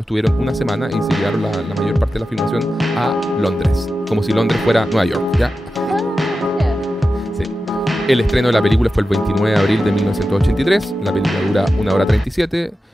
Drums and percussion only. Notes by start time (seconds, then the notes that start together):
0.27 kick, closed hi-hat
0.50 closed hi-hat
0.69 closed hi-hat
0.92 closed hi-hat
1.11 snare, closed hi-hat
1.34 closed hi-hat
1.53 closed hi-hat
1.77 closed hi-hat
1.96 kick, closed hi-hat
2.19 closed hi-hat
2.38 closed hi-hat
2.61 closed hi-hat
2.80 snare, closed hi-hat
3.04 closed hi-hat
3.23 closed hi-hat
3.46 closed hi-hat
3.65 kick, closed hi-hat
3.88 closed hi-hat
4.07 closed hi-hat
4.30 closed hi-hat
4.50 snare, closed hi-hat
4.73 closed hi-hat
4.92 closed hi-hat
5.15 closed hi-hat
5.34 kick, snare, closed hi-hat
5.57 closed hi-hat
5.76 closed hi-hat
5.99 closed hi-hat
6.18 snare, closed hi-hat
6.41 closed hi-hat
6.60 kick, closed hi-hat
6.84 closed hi-hat
7.03 kick, closed hi-hat
7.26 closed hi-hat
7.45 closed hi-hat
7.68 closed hi-hat
7.87 snare, closed hi-hat
8.10 closed hi-hat
8.29 closed hi-hat
8.52 closed hi-hat
8.72 kick, closed hi-hat
8.95 closed hi-hat
9.14 closed hi-hat
9.37 closed hi-hat
9.56 snare, closed hi-hat
9.79 closed hi-hat
9.98 closed hi-hat
10.22 closed hi-hat
10.40 kick, closed hi-hat
10.64 closed hi-hat
10.83 closed hi-hat
11.06 closed hi-hat
11.25 snare, closed hi-hat
11.48 closed hi-hat
11.67 kick, closed hi-hat
11.90 closed hi-hat
12.09 kick, snare, closed hi-hat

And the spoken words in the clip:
estuvieron una semana y se llevaron la, mayor parte de la filmación a Londres, como si Londres fuera Nueva York, ¿ya? Ah, mira. sí. El estreno de la película fue el 29 de abril de 1983. La película dura una hora 37.